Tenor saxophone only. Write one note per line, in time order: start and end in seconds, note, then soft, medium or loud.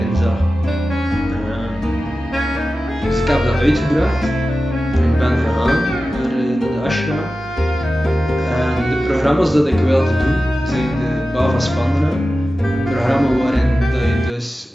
0.67 0.87 D4 medium
0.89 1.33 C#4 medium
2.32 2.58 C#4 medium
2.57 2.75 D#4 medium
2.73 2.90 E4 medium
2.88 3.06 G#4 medium
3.05 3.27 A4 medium
3.27 3.54 A#4 medium
3.53 3.75 G4 medium
3.76 4.03 E4 medium
4.01 4.24 F4 medium
4.23 4.50 E4 medium
4.49 4.73 D4 medium
4.71 4.98 C#4 medium
4.97 5.15 C4 medium
5.13 5.30 D#4 medium
5.29 5.47 G4 medium
5.45 5.67 A#4 medium
5.68 6.11 G4 medium
6.89 7.12 G4 medium
7.10 7.85 F4 medium
7.83 8.07 D#4 medium
8.06 8.82 F4 medium
8.80 9.26 F#4 medium
9.76 9.96 F4 medium
9.99 10.73 D#4 loud
10.72 10.95 C#4 medium
10.93 11.69 D#4 medium
11.67 12.13 F4 medium
12.63 12.83 G4 medium
12.86 13.60 F4 medium
13.58 13.80 E4 medium
13.81 14.30 G4 medium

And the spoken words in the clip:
in zag. Ehm, dus ik heb dat uitgebracht en ik ben gegaan naar, eh, naar de ashram. En de programma's dat ik wilde doen zijn de Bava Spandana. Een programma waarin dat je dus